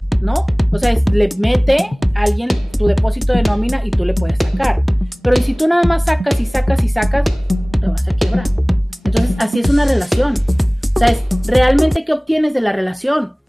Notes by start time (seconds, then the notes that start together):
0.12 F#1, kick
0.25 F#3
0.36 C#2, open hi-hat
0.48 kick
0.60 kick
0.72 E3
0.83 F#1, open hi-hat
0.96 C#2
1.07 F#3, kick
1.31 C#4, open hi-hat
1.44 kick
1.55 A3, kick
1.68 F#3
1.79 F#3, open hi-hat
1.91 C#3
2.02 F#1 F#3, kick
2.26 C#2, open hi-hat
2.50 F#3, kick, snare
2.74 F#1, open hi-hat
2.87 C#2 F#3
2.98 kick
3.21 F#1, open hi-hat
3.34 F#1 F#3
3.45 kick, snare
3.69 F#3, open hi-hat
3.93 F#1, kick
4.17 C#2 F#3, open hi-hat
4.29 kick
4.40 kick, snare
4.53 F#3
4.64 F#1, open hi-hat
4.77 C#2
4.88 kick
5.01 F#3
5.12 open hi-hat
5.25 kick
5.36 F#3, kick, snare
5.59 open hi-hat
5.83 F#1 F#3, kick
6.07 C#2, open hi-hat
6.20 F#3
6.31 kick, snare
6.55 F#1, open hi-hat
6.68 C#2 F#3
6.79 kick
7.02 F#1 F#3, open hi-hat
7.15 F#1
7.26 kick, snare
7.50 F#3, open hi-hat
7.74 F#1, kick
7.87 F#3
7.98 C#2, open hi-hat
8.10 kick
8.21 kick, snare
8.34 F#3
8.45 F#1, open hi-hat
8.58 C#2
8.69 F#3, kick
8.93 open hi-hat
9.06 F#3, kick
9.17 F#3, kick, snare
9.29 F#3
9.41 open hi-hat
9.53 A3
9.64 F#1 F#3, kick, crash, shaker
9.88 C#2, open hi-hat
10.01 shaker
10.12 F#4, kick, snare, shaker
10.36 F#1, open hi-hat
10.48 C#2 F#3, shaker
10.60 kick, shaker
10.83 F#1, open hi-hat, shaker
10.96 F#1 F#4, shaker
11.07 kick, snare, shaker
11.31 F#3, open hi-hat, shaker
11.44 shaker
11.55 F#1, kick, shaker
11.79 C#2 F#4, open hi-hat
11.91 kick, shaker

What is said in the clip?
¿no? O sea, le mete a alguien tu depósito de nómina y tú le puedes sacar. Pero y si tú nada más sacas y sacas y sacas, te vas a quiebrar. Entonces, así es una relación. O sea, es realmente qué obtienes de la relación.